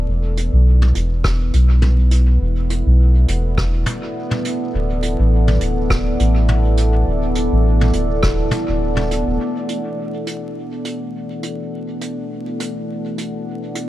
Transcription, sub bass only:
0.07 0.50 E1 medium
0.52 0.92 B1 medium
0.95 1.51 E1 loud
1.53 2.38 B1 medium
2.41 2.83 E1 medium
2.86 3.26 B1 medium
3.28 3.84 E1 loud
4.74 5.16 D1 medium
5.19 5.59 A1 medium
5.61 6.17 D1 medium
6.19 7.04 A1 medium
7.07 7.49 D1 loud
7.52 7.92 A1 medium
7.94 8.50 D1 loud
8.68 9.23 D1 medium
9.26 9.38 D1 loud

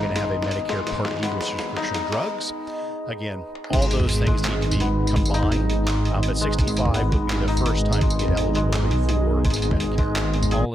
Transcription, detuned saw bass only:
0.00 0.41 G#1 loud
0.42 0.86 G#1 medium
0.87 2.30 G#1 loud
3.73 5.42 G#1 medium
5.43 6.13 G#1 loud
6.14 6.58 G#1 medium
6.59 8.27 G#1 loud
8.28 8.91 G#1 loud
8.91 9.44 B1 medium
9.45 10.66 G#1 loud

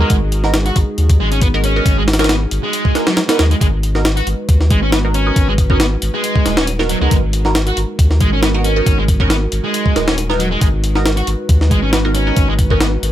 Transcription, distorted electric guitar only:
0.00 0.09 G#3 loud
0.10 0.16 G#3 medium
0.66 0.76 F#4 medium
1.20 1.29 G#3 medium
1.32 1.39 C#4 medium
1.42 1.47 B3 medium
1.64 1.96 C#4 medium
1.98 2.02 G#3 medium
2.20 2.27 C#4 medium
2.30 2.35 B3 medium
2.63 3.06 G#3 loud
3.07 3.17 F#3 medium
3.29 3.38 B3 medium
3.39 3.44 G#3 loud
3.51 3.55 G#3 medium
3.61 3.66 G#3 medium
4.16 4.26 F#4 medium
4.70 4.79 G#3 medium
4.82 4.89 C#4 medium
4.92 4.97 B3 medium
5.14 5.47 C#4 medium
5.48 5.53 G#3 medium
5.70 5.77 C#4 medium
5.80 5.85 B3 medium
6.14 6.57 G#3 loud
6.58 6.65 C#4 medium
6.90 6.98 F#3 loud
7.02 7.11 G#3 loud
7.12 7.17 G#3 medium
7.67 7.77 F#4 medium
8.21 8.29 G#3 medium
8.33 8.40 C#4 medium
8.43 8.48 B3 medium
8.65 8.97 C#4 medium
8.99 9.03 G#3 medium
9.20 9.27 C#4 medium
9.30 9.35 B3 medium
9.64 10.07 G#3 loud
10.07 10.15 C#4 medium
10.40 10.48 F#3 loud
10.51 10.60 G#3 loud
10.62 10.67 G#3 medium
11.17 11.27 F#4 medium
11.71 11.79 G#3 medium
11.83 11.90 C#4 medium
11.93 11.98 B3 medium
12.15 12.48 C#4 medium
12.49 12.53 G#3 medium
12.70 12.78 C#4 medium
12.81 12.86 B3 medium

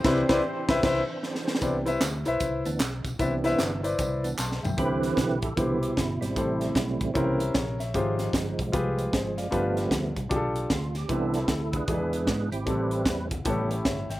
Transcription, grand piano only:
0.04 0.22 C3 medium
0.04 0.21 E4 loud
0.04 0.22 B4 medium
0.04 0.22 C5 medium
0.04 0.22 D5 medium
0.29 0.39 E4 loud
0.29 0.39 B4 loud
0.29 0.39 C5 loud
0.29 0.40 D5 loud
0.69 0.78 E4 loud
0.69 0.79 B4 loud
0.69 0.79 C5 loud
0.69 0.79 E5 loud
0.83 1.00 E4 loud
0.83 1.00 B4 medium
0.83 1.01 C5 medium
0.83 1.01 E5 loud
1.61 2.22 C3 medium
1.61 1.74 E4 medium
1.61 1.75 B4 medium
1.61 1.75 C5 medium
1.61 1.75 D5 medium
1.86 2.02 E4 medium
1.86 2.02 B4 medium
1.86 2.02 C5 medium
1.86 2.03 E5 medium
2.26 2.66 E4 medium
2.26 2.67 B4 medium
2.26 2.67 C5 medium
2.26 2.67 E5 medium
3.19 3.80 C3 medium
3.19 3.32 E4 medium
3.19 3.33 B4 medium
3.19 3.33 C5 medium
3.19 3.33 E5 medium
3.44 3.60 E4 medium
3.44 3.60 B4 medium
3.44 3.60 C5 medium
3.44 3.61 E5 loud
3.83 4.24 E4 medium
3.83 4.25 B4 medium
3.83 4.25 C5 medium
3.83 4.25 D5 medium
4.38 4.62 A5 medium
4.38 4.62 C6 medium
4.63 5.01 E5 soft
4.63 5.01 G5 medium
4.77 5.39 C3 medium
4.77 5.19 E4 medium
4.77 5.19 G4 medium
4.77 5.19 B4 medium
4.77 5.19 C5 medium
5.57 5.98 E4 medium
5.57 5.98 G4 medium
5.57 5.99 B4 medium
5.57 5.99 C5 medium
6.36 6.97 A2 medium
6.36 6.77 E4 medium
6.36 6.78 G4 medium
6.36 6.78 A4 medium
6.36 6.78 C5 medium
7.14 7.75 C3 medium
7.14 7.55 C#4 medium
7.14 7.56 E4 medium
7.14 7.54 A#4 medium
7.14 7.55 C5 medium
7.54 7.79 A#4 medium
7.54 7.78 C#5 medium
7.80 8.18 C#5 soft
7.80 8.17 E5 medium
7.94 8.55 G#2 medium
7.94 8.35 F4 medium
7.94 8.35 G4 medium
7.94 8.36 G#4 medium
7.94 8.36 C5 medium
8.72 9.14 F4 medium
8.72 9.13 G4 medium
8.72 9.12 G#4 medium
8.72 9.13 B4 medium
9.13 9.37 G#4 medium
9.13 9.36 C5 medium
9.38 9.75 D5 medium
9.38 9.75 F5 medium
9.51 10.12 G2 medium
9.51 9.92 D4 medium
9.51 9.92 F4 medium
9.51 9.93 G4 medium
9.51 9.93 B4 medium
10.29 10.71 D4 medium
10.29 10.71 F4 medium
10.29 10.72 G4 medium
10.29 10.37 G#4 medium
10.36 10.74 A4 medium
11.09 11.70 C3 medium
11.09 11.50 C4 medium
11.09 11.50 E4 medium
11.09 11.51 G4 medium
11.09 11.51 B4 medium
11.88 12.49 E3 medium
11.88 12.29 D4 medium
11.88 12.29 E4 medium
11.88 12.29 G#4 medium
11.88 11.95 A4 medium
11.94 12.32 B4 medium
12.66 13.27 A2 medium
12.66 13.07 C4 medium
12.66 13.08 E4 medium
12.66 13.08 G4 medium
12.66 13.08 A4 medium
13.45 14.06 A2 medium
13.45 13.51 B3 medium
13.45 13.87 E4 medium
13.45 13.87 G4 medium
13.45 13.69 A4 medium
13.50 13.89 C#4 medium
13.85 14.09 C#5 medium
13.85 14.09 E5 medium
14.10 14.20 E5 soft
14.10 14.20 G5 medium

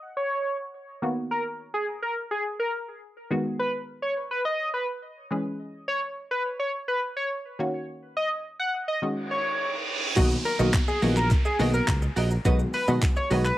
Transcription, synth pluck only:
1.02 3.27 D#3 medium
1.02 3.27 A#3 medium
1.02 3.27 B3 medium
1.02 3.27 F#4 medium
3.31 5.27 D#3 medium
3.31 5.27 G#3 medium
3.31 5.27 B3 medium
3.31 5.27 F#4 medium
5.31 7.55 E3 medium
5.31 7.56 G#3 medium
5.31 7.56 C#4 medium
5.31 7.56 G#4 medium
7.59 8.99 D#3 medium
7.59 9.00 A#3 medium
7.59 9.00 C#4 medium
7.59 9.00 F#4 medium
9.02 10.14 D#3 medium
9.02 10.14 G#3 medium
9.02 10.15 C#4 medium
9.02 10.15 F#4 medium
10.17 10.38 D#3 medium
10.17 10.38 F#3 medium
10.17 10.38 A#3 medium
10.17 10.38 B3 medium
10.17 10.38 F#4 loud
10.59 10.80 D#3 medium
10.59 10.80 F#3 medium
10.59 10.81 A#3 medium
10.59 10.81 B3 medium
10.59 10.81 F#4 medium
11.02 11.30 D#3 medium
11.02 11.30 F#3 medium
11.02 11.30 A#3 medium
11.02 11.30 B3 medium
11.02 11.30 F#4 medium
11.59 12.01 D#3 medium
11.59 12.01 F#3 medium
11.59 12.01 A#3 medium
11.59 12.01 B3 medium
11.59 12.01 F#4 medium
12.45 12.66 D#3 loud
12.45 12.66 F#3 medium
12.45 12.66 G#3 medium
12.45 12.66 B3 medium
12.45 12.66 F#4 loud
12.88 13.09 D#3 medium
12.88 13.09 F#3 medium
12.88 13.09 G#3 medium
12.88 13.09 B3 medium
12.88 13.09 F#4 medium
13.31 13.57 D#3 medium
13.31 13.57 F#3 medium
13.31 13.57 G#3 medium
13.31 13.57 B3 medium
13.31 13.57 F#4 medium

